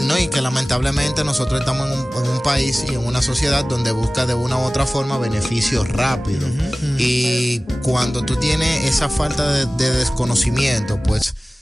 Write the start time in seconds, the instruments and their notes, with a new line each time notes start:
Already playing: reed electric piano A#4, flugelhorn A#4
0.00 reed electric piano G3 C4 C#4 E4 A#4, muted clean electric guitar stroke, muted fingered electric bass stroke, closed hi-hat, high conga
0.18 fingered electric bass G#1, clean electric guitar G3 C#4 E4 A#4, kick, closed hi-hat
0.32 muted clean electric guitar stroke, cross-stick, closed hi-hat, muted conga, high conga
0.51 clean electric guitar G3 C#4 E4 A#4, closed hi-hat, high conga
0.64 fingered electric bass G1, muted clean electric guitar stroke, closed hi-hat
0.83 muted clean electric guitar stroke, kick, closed hi-hat, low conga
0.94 fingered electric bass G#1, clean electric guitar G3 C4 D#4 A#4, reed electric piano G#3 C4 D#4 G4 A#4, flugelhorn C5, kick, closed hi-hat, muted conga, low conga
1.15 muted clean electric guitar stroke, closed hi-hat
1.28 flugelhorn D#5, muted clean electric guitar stroke, closed hi-hat
1.46 fingered electric bass A#1, clean electric guitar G3 C4 D#4 C5, kick, closed hi-hat
1.60 muted clean electric guitar stroke, cross-stick, closed hi-hat, muted conga
1.79 muted clean electric guitar stroke, muted conga
1.92 flugelhorn C5, closed hi-hat, high conga
2.10 clean electric guitar G3 C4 D#4 C5, closed hi-hat, low conga
2.24 clean electric guitar G3 C4 D#4 A#4, flugelhorn C5, closed hi-hat, muted conga
2.54 fingered electric bass G#1, reed electric piano G#3 C4 D#4 G4 A#4, muted clean electric guitar stroke, kick, closed hi-hat, high conga
2.75 clean electric guitar G3 C4 D#4 A#4, cross-stick, closed hi-hat
2.86 fingered electric bass C2, reed electric piano A#3 C#4 E4 G4 C5, cross-stick, closed hi-hat, high conga
3.07 fingered electric bass C2, muted clean electric guitar stroke, closed hi-hat, muted conga, high conga
3.20 fingered electric bass G1, clean electric guitar G3 C#4 E4 A#4, kick, closed hi-hat
3.38 clean electric guitar G3 C#4 E4 A#4, kick, closed hi-hat, low conga
3.50 fingered electric bass F1, reed electric piano G3 C4 D#4 F4 C5, clean electric guitar C4 D#4 G#4 C5, flugelhorn A#4, kick, closed hi-hat, muted conga, low conga
3.57 reed electric piano G#3
3.71 muted clean electric guitar stroke, closed hi-hat, muted conga
3.84 muted clean electric guitar stroke, closed hi-hat
4.03 fingered electric bass G#1, clean electric guitar C4 D#4 G#4 D#5, kick, closed hi-hat
4.16 fingered electric bass F1, cross-stick, closed hi-hat, muted conga
4.36 muted clean electric guitar stroke
4.48 fingered electric bass G1, flugelhorn G#4, closed hi-hat, high conga
4.66 clean electric guitar C4 D#4 G#4 D#5, closed hi-hat, low conga
4.80 clean electric guitar C4 D#4 G#4 C5, kick, closed hi-hat
4.99 closed hi-hat, muted conga
5.11 reed electric piano G#3 C4 D#4 F4 A#4, muted clean electric guitar stroke, muted fingered electric bass stroke, closed hi-hat, high conga
5.21 reed electric piano C5
5.31 fingered electric bass F1, clean electric guitar C4 D#4 G#4 C5, cross-stick, closed hi-hat
5.44 muted clean electric guitar stroke, cross-stick, closed hi-hat, high conga
5.63 clean electric guitar C4 D#4 G#4 C5, closed hi-hat, muted conga, high conga
5.76 fingered electric bass A#1, reed electric piano G#3 C4 C#4 F4 A#4, muted clean electric guitar stroke, kick, closed hi-hat
5.95 muted clean electric guitar stroke, closed hi-hat, low conga
6.08 clean electric guitar G#3 C#4 F4 C5, closed hi-hat, muted conga, low conga
6.27 muted clean electric guitar stroke, closed hi-hat, muted conga
6.40 muted clean electric guitar stroke, closed hi-hat
6.59 fingered electric bass C2, clean electric guitar G#3 C#4 F4 C#5, kick, closed hi-hat
6.73 muted clean electric guitar stroke, cross-stick, closed hi-hat
6.92 muted clean electric guitar stroke, closed hi-hat, muted conga
7.05 closed hi-hat, high conga
7.23 clean electric guitar G#3 C#4 F4 C#5, cross-stick, closed hi-hat, low conga
7.37 muted clean electric guitar stroke, closed hi-hat
7.56 muted conga
7.68 fingered electric bass C#2, reed electric piano G#3 C4 C#4 F4 C5, clean electric guitar G#3 C#4 F4 C5, kick, closed hi-hat, high conga
7.88 muted clean electric guitar stroke, cross-stick, closed hi-hat
8.00 fingered electric bass B1, reed electric piano G#3 B3 C#4 F4 B4, muted clean electric guitar stroke, cross-stick, closed hi-hat, muted conga, high conga
8.08 reed electric piano D4
8.19 fingered electric bass D2, clean electric guitar G#3 D4 F4 B4, muted conga, high conga
8.33 fingered electric bass A#1, flugelhorn B4, kick, open hi-hat
8.52 muted clean electric guitar stroke, kick, closed hi-hat, low conga
8.64 fingered electric bass C2, reed electric piano G3 C4 C#4 E4 A#4, clean electric guitar G3 C#4 E4 A#4, flugelhorn A#4, kick, closed hi-hat, muted conga, low conga
8.84 muted clean electric guitar stroke, muted conga
8.98 flugelhorn G4, muted clean electric guitar stroke, closed hi-hat
9.17 fingered electric bass A#1, clean electric guitar G3 C#4 E4 C5, kick, closed hi-hat
9.28 fingered electric bass C#2, muted clean electric guitar stroke, cross-stick, closed hi-hat, muted conga
9.47 muted clean electric guitar stroke, muted conga
9.57 flugelhorn D#4
9.61 fingered electric bass A#1, flugelhorn E4, open hi-hat, high conga
9.79 clean electric guitar G3 C#4 E4 C5, cross-stick, closed hi-hat, low conga
9.94 fingered electric bass C2, clean electric guitar G3 C#4 E4 A#4, kick, closed hi-hat
10.12 fingered electric bass A#1, closed hi-hat
10.24 reed electric piano G3 C4 C#4 E4 A#4, muted clean electric guitar stroke, closed hi-hat, high conga
10.44 fingered electric bass C#2, clean electric guitar G3 C#4 E4 A#4, kick, closed hi-hat
10.57 fingered electric bass C#2, muted clean electric guitar stroke, cross-stick, closed hi-hat, high conga
10.76 clean electric guitar G3 C#4 E4 A#4, reed electric piano C5, closed hi-hat, muted conga, high conga
10.90 fingered electric bass C2, reed electric piano E5, muted clean electric guitar stroke, closed hi-hat
11.08 fingered electric bass C#2, reed electric piano G5, muted clean electric guitar stroke, kick, closed hi-hat, low conga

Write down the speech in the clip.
no, y que lamentablemente nosotros estamos en un, en un país y en una sociedad donde busca de una u otra forma beneficios rápidos. Y cuando tú tienes esa falta de, de desconocimiento, pues